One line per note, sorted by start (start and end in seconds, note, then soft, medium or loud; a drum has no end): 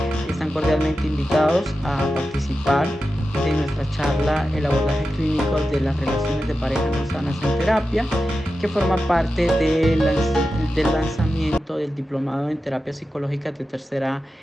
0.00 0.22 C#2 medium
0.00 0.19 F4 medium
0.00 0.19 A#4 medium
0.00 0.19 C#5 medium
0.11 high conga medium
0.11 high timbale medium
0.11 short guiro medium
0.29 0.56 F2 medium
0.29 high conga soft
0.29 high timbale medium
0.29 long guiro medium
0.62 0.90 C#2 medium
0.62 0.86 F4 medium
0.62 0.86 A#4 medium
0.62 0.87 C#5 medium
0.62 high conga medium
0.62 high timbale medium
0.62 low timbale medium
0.62 short guiro medium
0.80 high timbale medium
0.80 short guiro medium
0.97 1.24 C#2 medium
0.97 high conga soft
0.97 high timbale medium
0.97 long guiro medium
1.29 1.58 F2 medium
1.29 1.54 F4 medium
1.29 1.54 G#4 medium
1.29 1.54 C#5 medium
1.29 high conga medium
1.29 high timbale medium
1.29 short guiro medium
1.49 high timbale medium
1.49 short guiro medium
1.65 1.93 G#1 medium
1.65 high conga soft
1.65 high timbale medium
1.65 long guiro medium
1.83 high conga medium
1.97 2.27 F2 medium
1.97 2.22 F4 medium
1.97 2.22 G#4 medium
1.97 2.23 C#5 medium
1.97 high conga medium
1.97 high timbale medium
1.97 short guiro medium
2.16 high timbale medium
2.16 short guiro medium
2.34 2.61 C#2 medium
2.34 high conga soft
2.34 high timbale medium
2.34 long guiro medium
2.65 2.95 F2 medium
2.65 2.90 F4 medium
2.65 2.90 G#4 medium
2.65 2.90 C#5 medium
2.65 high conga medium
2.65 high timbale medium
2.65 short guiro medium
2.84 high timbale medium
2.84 short guiro medium
3.01 3.28 G#1 medium
3.01 high conga soft
3.01 high timbale medium
3.01 long guiro medium
3.18 high conga medium
3.35 3.62 D#2 medium
3.35 3.59 F4 medium
3.35 3.59 G#4 medium
3.35 3.59 C#5 medium
3.35 high conga medium
3.35 high timbale medium
3.35 low timbale medium
3.35 short guiro medium
3.51 high timbale medium
3.51 short guiro medium
3.68 3.97 G#1 medium
3.68 high conga soft
3.68 high timbale medium
3.68 long guiro medium
4.03 4.31 C2 medium
4.03 4.27 D#4 medium
4.03 4.27 G#4 medium
4.03 4.27 C5 medium
4.03 high conga medium
4.03 high timbale medium
4.03 short guiro medium
4.20 high conga medium
4.20 high timbale medium
4.20 short guiro medium
4.36 4.64 D#2 medium
4.36 high conga soft
4.36 high timbale medium
4.36 long guiro medium
4.54 high conga medium
4.69 4.99 C2 medium
4.69 4.94 D#4 medium
4.69 4.94 G#4 medium
4.69 4.94 C5 medium
4.69 high conga medium
4.69 high timbale medium
4.69 short guiro medium
4.89 high timbale medium
4.89 short guiro medium
5.05 5.33 G#1 medium
5.05 high conga soft
5.05 high timbale medium
5.05 long guiro medium
5.38 5.67 C2 medium
5.38 5.62 D#4 medium
5.38 5.63 G#4 medium
5.38 5.63 C5 medium
5.38 high conga medium
5.38 high timbale medium
5.38 short guiro medium
5.56 high timbale medium
5.56 short guiro medium
5.74 6.01 D#2 medium
5.74 high conga soft
5.74 high timbale medium
5.74 long guiro medium
6.06 6.35 G#1 medium
6.06 6.31 D#4 medium
6.06 6.31 G#4 medium
6.06 6.31 C5 medium
6.06 high conga medium
6.06 high timbale medium
6.06 low timbale medium
6.06 short guiro medium
6.25 high timbale medium
6.25 short guiro medium
6.42 6.69 A#1 medium
6.42 high conga soft
6.42 high timbale medium
6.42 long guiro medium
6.75 7.03 C#2 medium
6.75 6.99 F4 medium
6.75 6.99 A#4 medium
6.75 6.99 C#5 medium
6.75 high conga medium
6.75 high timbale medium
6.75 short guiro medium
6.92 high conga medium
6.92 high timbale medium
6.92 short guiro medium
7.09 7.37 F2 medium
7.09 high conga soft
7.09 high timbale medium
7.09 long guiro medium
7.27 high conga medium
7.43 7.71 C#2 medium
7.43 7.67 F4 medium
7.43 7.68 A#4 medium
7.43 7.67 C#5 medium
7.43 high conga medium
7.43 high timbale medium
7.43 short guiro medium
7.60 high timbale medium
7.60 short guiro medium
7.77 8.05 A#1 medium
7.77 high conga soft
7.77 high timbale medium
7.77 long guiro medium
8.11 8.39 C#2 medium
8.11 8.35 F4 medium
8.11 8.35 A#4 medium
8.11 8.36 C#5 medium
8.11 high conga medium
8.11 high timbale medium
8.11 short guiro medium
8.29 high conga medium
8.29 high timbale medium
8.29 short guiro medium
8.45 8.73 F2 medium
8.45 high conga soft
8.45 high timbale medium
8.45 long guiro medium
8.80 9.07 C#2 medium
8.80 9.04 F4 medium
8.80 9.04 A#4 medium
8.80 9.04 C#5 medium
8.80 high conga medium
8.80 high timbale medium
8.80 low timbale medium
8.80 short guiro medium
8.97 high timbale medium
8.97 short guiro medium
9.14 9.69 A#1 medium
9.14 high conga soft
9.14 long guiro medium
9.47 9.72 F4 medium
9.47 9.72 A#4 medium
9.47 9.72 C#5 medium
9.47 9.81 C#5 medium
9.47 high conga medium
9.47 short guiro medium
9.66 short guiro medium
9.83 10.10 C#2 loud
9.83 9.99 A#4 medium
9.83 high conga soft
9.83 low conga medium
9.83 long guiro medium
10.00 10.16 C#5 medium
10.00 high conga medium
10.15 10.44 C#2 loud
10.15 10.40 F4 medium
10.15 10.40 A#4 medium
10.15 10.33 A#4 medium
10.15 10.40 C#5 medium
10.15 high conga medium
10.15 short guiro medium
10.34 10.66 C#4 medium
10.34 10.67 A#4 medium
10.34 short guiro medium
10.51 11.06 A#1 medium
10.51 high conga soft
10.51 low conga medium
10.51 long guiro medium
10.83 11.08 F4 medium
10.83 11.08 A#4 medium
10.83 11.08 C#5 medium
10.83 high conga loud
10.83 short guiro medium
11.02 high conga medium
11.02 short guiro medium
11.19 11.46 C#2 medium
11.19 high conga soft
11.19 low conga medium
11.19 long guiro medium
11.51 11.58 C#2 loud
11.51 11.58 F4 medium
11.51 11.58 A#4 medium
11.51 11.58 C#5 medium
11.51 high conga medium
11.51 short guiro medium